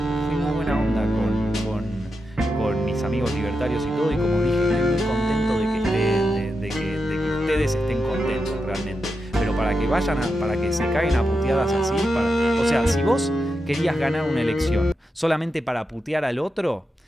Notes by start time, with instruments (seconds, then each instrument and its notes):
Already playing: upright bass E1, baritone saxophone D3, hollow-body jazz guitar E3 A#3 D4 G4
0.67 upright bass A1, baritone saxophone A2, hollow-body jazz guitar G3 C#4, brush sweep
0.72 hollow-body jazz guitar E4
1.54 snare, hi-hat pedal
2.11 snare
2.38 upright bass D2, hollow-body jazz guitar D3 A3 C4 F4, brush sweep, snare
2.45 baritone saxophone C3
3.26 baritone saxophone D3, snare, hi-hat pedal
3.83 muted upright bass stroke
4.11 upright bass A1, brush sweep
4.17 baritone saxophone F3
4.70 hollow-body jazz guitar A3 C4 F4
4.97 baritone saxophone A3, snare, hi-hat pedal
5.55 upright bass G1
5.84 upright bass A1, hollow-body jazz guitar G3 C4 D#4, baritone saxophone G3, brush sweep, snare
6.70 snare, hi-hat pedal
6.74 baritone saxophone D#3
7.56 upright bass G#1, brush sweep
7.64 baritone saxophone C3
8.14 hollow-body jazz guitar F#3
8.20 hollow-body jazz guitar C4
8.25 hollow-body jazz guitar D4
8.45 hi-hat pedal
8.74 snare
9.03 snare
9.33 upright bass G1, baritone saxophone D3, hollow-body jazz guitar G3 A#3 F4 A4, brush sweep, kick, ride
10.22 upright bass D2, baritone saxophone F3, snare, hi-hat pedal
10.80 hollow-body jazz guitar A#3 F4 A4
11.09 upright bass D2, brush sweep, snare
11.14 baritone saxophone G3
11.97 snare, hi-hat pedal
12.03 baritone saxophone A#3
12.56 snare
12.84 upright bass F2, hollow-body jazz guitar D#3, brush sweep, snare
12.89 baritone saxophone C#3, hollow-body jazz guitar C#4
13.73 snare, hi-hat pedal
13.78 baritone saxophone D#3
14.60 upright bass C#2, brush sweep
14.67 baritone saxophone F3